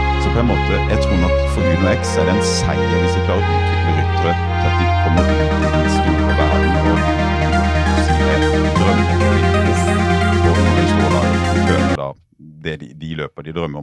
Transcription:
Already playing: analog synth bass C#2, string section G#3 C#4 F4, violin section G#4
0.47 violin section G#4
0.92 violin section C#5
1.59 analog synth bass F2, string section F4 G5, violin section C5
2.04 violin section A#4
2.71 violin section A#4
3.38 string section D#4, violin section G#4
4.05 violin section G4
4.50 violin section F4
5.17 analog synth bass D#2, string section D#3 F4 A#4, acid bass G3, violin section A#4, supersaw synth D#5, synth pluck D#6
5.28 acid bass G3, supersaw synth D#4, synth pluck D#5
5.40 acid bass D#3, supersaw synth D#4, synth pluck D#5
5.51 acid bass G3, supersaw synth D#4, synth pluck D#5
5.62 acid bass G3, violin section G4, supersaw synth D#5, synth pluck D#6
5.73 acid bass D#3, supersaw synth D#4, synth pluck D#5
5.84 acid bass G3, supersaw synth D#4, synth pluck D#5
5.96 acid bass G3, supersaw synth G5, synth pluck G6
6.07 acid bass D#3, supersaw synth D#4, synth pluck D#5
6.18 acid bass G3, supersaw synth D#4, synth pluck D#5
6.29 acid bass G3, violin section G4, supersaw synth G5, synth pluck G6
6.40 acid bass D#3, supersaw synth D#4, synth pluck D#5
6.52 acid bass G3, supersaw synth D#4, synth pluck D#5
6.63 acid bass G3, supersaw synth G5, synth pluck G6
6.74 acid bass D#3, supersaw synth D#4, synth pluck D#5
6.85 acid bass G3, supersaw synth D#4, synth pluck D#5
6.96 acid bass G3, violin section F4, supersaw synth D#5, synth pluck D#6
7.07 acid bass D#3, supersaw synth D#4, synth pluck D#5
7.19 acid bass G3, supersaw synth D#4, synth pluck D#5
7.30 acid bass G3
7.41 acid bass D#3, supersaw synth D#4, synth pluck D#5
7.52 acid bass G3, supersaw synth F5, synth pluck F6
7.63 acid bass G3, supersaw synth D#4, violin section F4, synth pluck D#5
7.75 acid bass D#3, supersaw synth D#4, synth pluck D#5
7.86 acid bass G3, supersaw synth G#5, synth pluck G#6
7.97 acid bass G3, supersaw synth D#4, synth pluck D#5
8.08 acid bass D#3, violin section A#4, supersaw synth G5, synth pluck G6
8.19 acid bass G3, supersaw synth D#4, synth pluck D#5
8.31 acid bass G3, supersaw synth D#4, synth pluck D#5
8.42 acid bass D#3, supersaw synth G5, synth pluck G6
8.53 acid bass G3, supersaw synth D#4, synth pluck D#5
8.64 acid bass G3, supersaw synth D#4, synth pluck D#5
8.75 analog synth bass F2, acid bass F3, string section G#3 F4 G5, violin section G#4, supersaw synth C5, synth pluck C6
8.87 acid bass G#3, supersaw synth F4, synth pluck F5
8.98 acid bass G#3, supersaw synth F4, synth pluck F5
9.09 acid bass F3, supersaw synth F4, synth pluck F5
9.20 acid bass G#3, violin section G4, supersaw synth C5, synth pluck C6
9.31 acid bass G#3, supersaw synth F4, synth pluck F5
9.43 acid bass F3, supersaw synth F4, synth pluck F5
9.54 acid bass G#3, supersaw synth D#5, synth pluck D#6
9.65 acid bass G#3, supersaw synth F4, synth pluck F5
9.76 acid bass F3, supersaw synth F4, synth pluck F5
9.87 acid bass G#3, violin section G4, supersaw synth D#5, synth pluck D#6
9.99 acid bass G#3, supersaw synth F4, synth pluck F5
10.10 acid bass F3, supersaw synth F4, synth pluck F5
10.21 acid bass G#3, supersaw synth F5, synth pluck F6
10.32 acid bass G#3, supersaw synth F4, synth pluck F5
10.43 acid bass F3, supersaw synth F4, synth pluck F5
10.54 acid bass G#3, violin section D#4, string section G#4, supersaw synth C5, synth pluck C6
10.66 acid bass G#3, supersaw synth F4, synth pluck F5
10.77 acid bass F3, supersaw synth F4, synth pluck F5
10.88 acid bass G#3
10.99 acid bass G#3, supersaw synth F4, synth pluck F5
11.11 acid bass F3, supersaw synth C5, synth pluck C6
11.22 acid bass G#3, violin section C4, supersaw synth F4, synth pluck F5
11.33 acid bass G#3, supersaw synth F4, synth pluck F5
11.44 acid bass F3, supersaw synth F5, synth pluck F6, swell
11.55 acid bass G#3, supersaw synth F4, synth pluck F5
11.66 violin section C4, acid bass C4, supersaw synth G5, synth pluck G6
11.78 acid bass G#3, supersaw synth F4, synth pluck F5
11.89 acid bass F3, supersaw synth F4, synth pluck F5

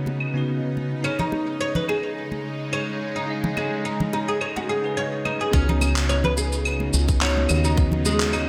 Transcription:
Already playing: tine electric piano C#3 B3 C#4 D#4 F#4 C#5 D#5, synth drone C#3 B3 D#4
0.06 high bongo, high conga
0.20 claves
0.33 tine electric piano C#3 B3 C#4 D#4 F#4
0.38 tine electric piano B4
0.77 high conga
1.03 synth drone C#3 G#3, oud C#4, tine electric piano D#4 G#4, claves
1.07 tine electric piano C#5
1.19 oud D#4, high bongo, low conga
1.32 high bongo, high conga
1.61 oud C#5
1.75 oud B4, low conga
1.88 oud G#4, high bongo, claves
2.32 high conga
2.72 tine electric piano D#4 G#4 C#5, oud C#5, claves
3.16 oud D#4
3.26 tine electric piano D#4 G#4 D#5
3.44 high bongo, high conga, low conga
3.57 oud G#3, high bongo, high conga, claves
3.85 oud D#4
4.00 low conga
4.13 oud D#4, high bongo
4.28 oud G#4
4.41 oud C#5, claves
4.56 oud F#4, high bongo, high conga
4.69 oud G#4
4.82 tine electric piano D#4 G#4 B4
4.97 oud C#5
5.25 oud D#4, high conga, claves
5.41 oud G#4
5.51 fretless electric bass C#2, synth drone C#3 B3 D#4, tine electric piano B3 C#4 D#4 F#4 C#5, oud C#4, kick, cabasa
5.69 oud D#4, high bongo, high conga, low conga
5.81 high bongo, high conga, cabasa, claves
5.96 clap, cabasa
6.09 oud C#5, cabasa
6.24 oud B4, low conga
6.37 oud G#4, high bongo, cabasa
6.52 cabasa
6.65 cabasa, claves
6.80 high conga
6.93 fretless electric bass C#2, cabasa
7.08 kick, cabasa
7.21 tine electric piano B3 C#4 D#4 F#4 C#5, oud C#5, clap, cabasa
7.37 high conga
7.49 fretless electric bass D#2, cabasa, claves
7.64 oud D#4, cabasa
7.76 tine electric piano B3 C#4 D#4 F#4, synth drone C#4, kick, cabasa
7.80 tine electric piano D#5
7.92 high bongo, high conga, low conga
8.05 oud G#3, high bongo, high conga, cabasa
8.20 clap, cabasa
8.33 oud D#4, cabasa, claves

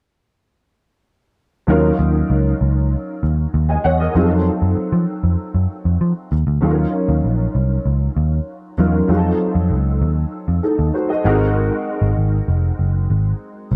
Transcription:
1.67 picked electric bass D#2, grand piano F#3 C#4 D#4 F4 A#4
1.99 picked electric bass D#2
2.30 picked electric bass C#2
2.61 picked electric bass C#2
3.23 picked electric bass D#2
3.54 picked electric bass D#2
3.69 grand piano D#5 G#5
3.84 picked electric bass E2, grand piano C#5 F#5
4.00 grand piano A#4 D#5
4.14 picked electric bass F2, grand piano F#3 C4 D#4 F4 G#4
4.23 grand piano A4
4.62 picked electric bass F#2
4.77 muted picked electric bass stroke
4.92 picked electric bass F3
5.24 picked electric bass F2
5.54 picked electric bass F#2
5.85 picked electric bass F2
6.01 picked electric bass F3
6.32 picked electric bass D#2
6.47 picked electric bass D2
6.61 picked electric bass D#2, grand piano F#3 C#4 D#4 F4 A4
6.70 grand piano A#4
7.09 picked electric bass D#2
7.24 picked electric bass A#1
7.55 picked electric bass C2
7.85 picked electric bass C#2
8.17 picked electric bass D#2
8.78 picked electric bass E2, grand piano F#3 C#4 D#4 F4 A#4
9.08 picked electric bass F2, grand piano F#3 C4 D#4 F4 G#4
9.17 grand piano A4
9.55 picked electric bass F2
9.70 picked electric bass C#2
10.02 picked electric bass D#2
10.48 picked electric bass F2
10.63 grand piano D#4 A4
10.79 picked electric bass D#2
10.94 grand piano F#4 C5
11.09 grand piano A4 D#5
11.23 picked electric bass G#1, grand piano G#3 C4 D#4 F#4 A#4
12.02 picked electric bass G#1
12.17 picked electric bass G#1
12.48 picked electric bass F1
12.79 picked electric bass F#1
13.10 picked electric bass G#1
13.72 picked electric bass C2

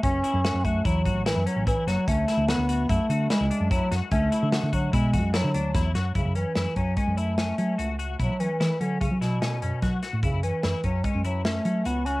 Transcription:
0.03 fingered electric bass F#1, bass clarinet C#4, clean electric guitar C#4, kick, closed hi-hat
0.24 clean electric guitar E4, closed hi-hat
0.34 fingered electric bass F#2
0.44 clean electric guitar F#4, snare, closed hi-hat
0.54 fingered electric bass F#2
0.65 bass clarinet A3, clean electric guitar F#4, kick, closed hi-hat
0.85 fingered electric bass E2, bass clarinet F#3, clean electric guitar E4, kick, closed hi-hat
1.06 fingered electric bass A1, clean electric guitar F#4, kick, closed hi-hat
1.26 bass clarinet E3, clean electric guitar E4, snare, closed hi-hat
1.36 fingered electric bass F#2
1.46 bass clarinet F#3, clean electric guitar C#4, closed hi-hat
1.56 fingered electric bass A1
1.67 bass clarinet E3, clean electric guitar E4, kick, closed hi-hat
1.87 fingered electric bass F#1, bass clarinet F#3, clean electric guitar F#4, snare, closed hi-hat
2.08 fingered electric bass D2, bass clarinet A3, clean electric guitar C#4, kick, closed hi-hat
2.28 clean electric guitar E4, snare, closed hi-hat
2.37 fingered electric bass D2
2.49 bass clarinet B3, clean electric guitar F#4, snare, closed hi-hat
2.58 fingered electric bass D2
2.69 clean electric guitar F#4, closed hi-hat
2.89 fingered electric bass F#2, bass clarinet A3, clean electric guitar E4, kick, closed hi-hat
3.09 fingered electric bass D3, clean electric guitar F#4, closed hi-hat
3.30 bass clarinet G#3, clean electric guitar E4, snare, closed hi-hat
3.41 fingered electric bass C#2
3.50 clean electric guitar D4, closed hi-hat
3.60 fingered electric bass F#2
3.71 bass clarinet F#3, clean electric guitar E4, kick, closed hi-hat
3.91 fingered electric bass F#2, clean electric guitar F#4, snare, closed hi-hat
4.11 fingered electric bass D2, bass clarinet A3, clean electric guitar C#4, kick, closed hi-hat
4.32 clean electric guitar E4, closed hi-hat
4.43 fingered electric bass D3
4.52 clean electric guitar F#4, snare, closed hi-hat
4.63 fingered electric bass D3
4.73 bass clarinet F#3, clean electric guitar F#4, kick, closed hi-hat
4.93 fingered electric bass B2, bass clarinet G#3, clean electric guitar E4, kick, closed hi-hat
5.13 fingered electric bass F#2, clean electric guitar F#4, kick, closed hi-hat
5.34 bass clarinet F#3, clean electric guitar E4, snare, closed hi-hat
5.44 fingered electric bass D3
5.54 fingered electric bass D2, clean electric guitar D4, closed hi-hat
5.74 fingered electric bass E2, clean electric guitar E4, kick, snare, closed hi-hat
5.95 fingered electric bass F#2, clean electric guitar F#4, snare, closed hi-hat
6.15 fingered electric bass F#2, bass clarinet C#3, clean electric guitar E4, kick, closed hi-hat
6.25 fingered electric bass F#2
6.35 bass clarinet E3, clean electric guitar C#4, closed hi-hat
6.55 fingered electric bass F#2, clean electric guitar E4, snare, closed hi-hat
6.76 fingered electric bass F#2, bass clarinet F#3, clean electric guitar C#4, kick, closed hi-hat
6.97 bass clarinet G#3, clean electric guitar C#4, kick, closed hi-hat
7.07 fingered electric bass F#2
7.17 bass clarinet A3, clean electric guitar E4, closed hi-hat
7.38 clean electric guitar C#4, snare, closed hi-hat
7.58 fingered electric bass F#3, clean electric guitar C#4, closed hi-hat
7.78 fingered electric bass C#2, clean electric guitar F#4, closed hi-hat
7.99 clean electric guitar F#4, closed hi-hat
8.20 fingered electric bass B2, bass clarinet F#3, clean electric guitar E4, kick, closed hi-hat
8.30 fingered electric bass F#3
8.40 bass clarinet E3, clean electric guitar C#4, closed hi-hat
8.60 fingered electric bass E3, clean electric guitar E4, snare, closed hi-hat
8.81 bass clarinet D3, fingered electric bass F#3, clean electric guitar C#4, closed hi-hat
9.01 bass clarinet C#3, clean electric guitar C#4, kick, closed hi-hat
9.11 fingered electric bass F#3
9.21 bass clarinet B2, clean electric guitar E4, snare, closed hi-hat
9.41 fingered electric bass B2, clean electric guitar C#4, snare, closed hi-hat
9.62 fingered electric bass F#2, clean electric guitar C#4, closed hi-hat
9.82 fingered electric bass F#3, clean electric guitar F#4, kick, snare, closed hi-hat
10.03 clean electric guitar F#4, snare, closed hi-hat
10.13 fingered electric bass A2
10.23 fingered electric bass F#2, bass clarinet C#3, clean electric guitar E4, kick, closed hi-hat
10.34 fingered electric bass F#2
10.43 bass clarinet E3, clean electric guitar C#4, closed hi-hat
10.64 fingered electric bass F#2, clean electric guitar E4, snare, closed hi-hat
10.84 fingered electric bass F#2, bass clarinet F#3, clean electric guitar C#4, kick, closed hi-hat
11.04 bass clarinet G#3, clean electric guitar C#4, kick, closed hi-hat
11.15 fingered electric bass F#2
11.25 bass clarinet F#3, clean electric guitar E4, closed hi-hat
11.45 bass clarinet A3, clean electric guitar C#4, snare, closed hi-hat
11.65 fingered electric bass F#3, clean electric guitar C#4, closed hi-hat
11.85 fingered electric bass C#2, bass clarinet B3, clean electric guitar F#4, closed hi-hat
12.06 bass clarinet C#4, clean electric guitar F#4, closed hi-hat

